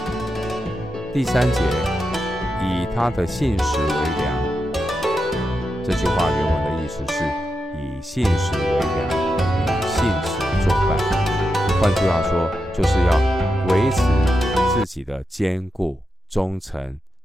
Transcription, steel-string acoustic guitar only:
0.06 0.64 A3 medium
0.35 0.82 E4 soft
0.35 0.83 A4 soft
0.35 0.83 C#5 medium
0.65 1.22 E3 medium
0.94 1.18 E4 soft
0.94 1.18 A4 soft
0.94 1.18 C#5 soft
1.24 1.52 B3 medium
1.52 1.99 F#4 soft
1.52 2.00 B4 soft
1.52 2.00 D5 soft
1.82 2.39 F#3 medium
2.11 2.35 F#4 soft
2.11 2.35 B4 soft
2.11 2.35 D5 soft
2.41 2.98 A3 medium
2.70 3.17 E4 soft
2.70 3.17 A4 soft
2.70 3.18 C#5 medium
3.00 3.56 E3 medium
3.28 3.52 E4 soft
3.28 3.52 A4 soft
3.28 3.53 C#5 soft
3.58 4.14 D3 medium
3.87 4.34 D4 soft
3.87 4.34 F#4 soft
3.87 4.34 A4 soft
4.16 4.72 A3 medium
4.44 4.68 D4 soft
4.44 4.68 F#4 soft
4.44 4.68 A4 soft
4.75 5.31 E3 medium
5.02 5.49 E4 soft
5.02 5.49 G4 soft
5.02 5.50 B4 soft
5.32 5.89 B2 medium
5.61 5.85 E4 soft
5.61 5.85 G4 soft
5.61 5.85 B4 soft
5.90 6.47 A3 medium
6.19 6.66 E4 soft
6.19 6.66 A4 soft
6.19 6.66 C#5 medium
6.48 7.05 E3 medium
6.77 7.01 E4 soft
6.77 7.01 A4 soft
6.77 7.01 C#5 soft
8.23 8.79 E3 medium
8.51 8.98 G3 soft
8.51 8.98 E4 soft
8.51 8.98 B4 medium
8.79 9.36 B2 medium
9.08 9.32 E4 soft
9.08 9.32 G4 soft
9.08 9.32 B4 soft
9.38 9.94 A3 medium
9.67 10.13 E4 soft
9.67 10.14 A4 soft
9.67 10.14 C#5 medium
9.95 10.51 E3 medium
10.23 10.47 E4 soft
10.23 10.47 A4 soft
10.23 10.47 C#5 soft
10.52 10.81 G3 medium
10.81 11.28 G4 soft
10.81 11.28 A#4 soft
10.81 11.28 D5 soft
11.10 11.66 D3 medium
11.38 11.62 G4 medium
11.38 11.62 A#4 soft
11.38 11.62 D5 soft
11.67 12.24 A3 medium
11.96 12.42 E4 medium
11.96 12.43 A4 soft
11.96 12.43 C#5 medium
12.25 12.81 E3 medium
12.53 12.76 E4 soft
12.53 12.77 A4 soft
12.53 12.77 C#5 soft
12.83 13.39 C4 medium
13.10 13.57 G4 soft
13.10 13.57 C5 soft
13.10 13.57 E5 medium
13.39 13.95 G3 medium
13.68 13.91 G4 soft
13.68 13.92 C5 soft
13.68 13.92 E5 soft
13.96 14.25 B3 medium
14.25 14.71 F#4 soft
14.25 14.71 B4 soft
14.25 14.71 D5 soft
14.54 14.84 F#3 medium

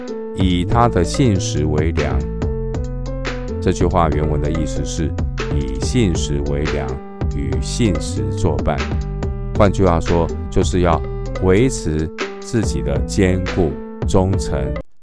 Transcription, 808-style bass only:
0.40 0.63 A1 loud
0.62 0.71 A2 loud
0.72 1.27 A1 loud
1.25 1.75 A2 loud
1.78 2.09 E2 loud
2.11 2.41 A1 loud
2.42 2.73 F1 loud
2.74 3.50 F1 loud
3.48 3.66 F2 loud
3.65 3.80 F1 loud
3.81 4.04 F1 loud
4.02 4.12 C2 loud
4.12 4.99 F1 loud
4.97 5.17 F2 loud
5.19 5.50 F1 loud
5.51 5.81 F1 loud
5.82 6.14 G1 loud
6.15 6.76 G1 loud
7.21 7.44 G1 loud
7.43 7.52 G2 loud
7.53 8.08 G1 loud
8.06 8.56 G2 loud
8.59 8.90 D2 loud
8.91 9.21 G1 loud
9.23 9.54 E1 loud
9.55 10.31 E1 loud
10.29 10.47 E2 loud
10.45 10.61 E1 loud
10.62 10.84 E1 loud
10.83 10.92 B1 loud
10.93 11.78 E1 loud
12.63 12.94 A1 loud
12.96 13.57 A1 loud
14.02 14.25 A1 loud
14.23 14.33 A2 loud
14.33 14.81 A1 loud

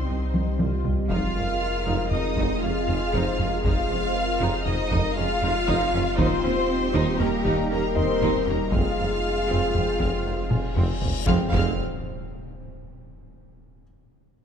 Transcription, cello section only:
0.00 0.85 C4 medium
1.10 2.08 F4 loud
2.12 2.63 D#4 loud
2.63 3.62 F4 loud
3.64 4.64 F4 loud
4.66 5.16 D#4 loud
5.17 6.16 F4 loud
6.19 7.20 C4 loud
7.20 7.70 A#3 loud
7.71 7.96 A#3 loud
7.97 8.47 C4 loud
8.48 8.73 A#3 medium
8.73 11.02 F4 loud
11.27 11.41 F3 loud
11.53 11.81 F3 loud

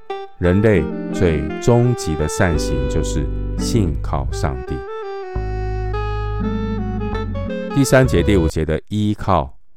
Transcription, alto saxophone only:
0.09 0.25 G4 medium
0.44 0.69 A4 medium
0.68 0.92 A#4 medium
0.91 1.13 D4 medium
1.15 1.46 D#4 medium
1.49 1.85 F4 medium
1.84 2.21 G4 medium
2.20 2.57 A4 loud
2.55 3.25 B4 loud
4.32 4.54 G4 medium
4.53 4.66 F#4 medium
4.67 4.89 G4 medium
4.88 5.04 A4 medium
5.03 5.24 G4 medium
5.23 5.93 F#4 medium
5.93 6.39 G#4 medium
6.43 6.80 A4 medium
6.79 6.98 F#4 medium
7.00 7.12 G#4 medium
7.14 7.23 A4 medium
7.34 7.47 C#5 medium
7.49 7.67 C5 medium
7.70 7.86 G#4 medium
7.84 8.07 A4 medium
8.06 8.22 C#5 medium
8.21 8.50 B4 loud

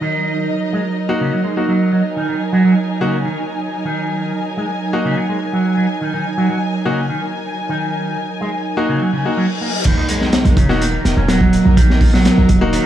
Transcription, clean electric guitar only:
0.01 0.48 D#3 medium
0.73 0.81 G#3 medium
1.21 1.29 C#3 medium
1.33 1.41 F#3 medium
1.44 1.53 G#3 medium
1.68 1.92 F#3 medium
1.93 2.01 F#3 medium
2.16 2.28 D#3 medium
2.29 2.40 D#3 medium
2.53 2.63 F#3 medium
2.64 2.73 F#3 medium
3.01 3.24 C#3 medium
3.25 3.36 D#3 medium
3.85 4.32 D#3 medium
4.57 4.66 G#3 medium
5.05 5.13 C#3 medium
5.17 5.25 F#3 medium
5.29 5.38 G#3 medium
5.53 5.76 F#3 medium
5.77 5.86 F#3 medium
6.01 6.12 D#3 medium
6.14 6.25 D#3 medium
6.37 6.48 F#3 medium
6.50 6.58 F#3 medium
6.86 7.08 C#3 medium
7.10 7.21 D#3 medium
7.69 8.16 D#3 medium
8.41 8.49 G#3 medium
8.89 8.97 C#3 medium
9.02 9.09 F#3 medium
9.13 9.24 C#3 medium
9.37 9.45 F#3 medium
9.61 9.70 A#3 medium
9.85 9.96 D#3 medium
9.98 10.05 D#4 medium
10.09 10.56 G#3 medium
10.57 10.68 C#3 loud
10.69 10.77 C#4 medium
10.81 11.16 D#3 medium
11.17 11.28 C#4 medium
11.29 11.76 F#3 medium
11.77 12.12 D#3 medium
12.13 12.60 F#3 medium
12.73 12.86 D#3 medium

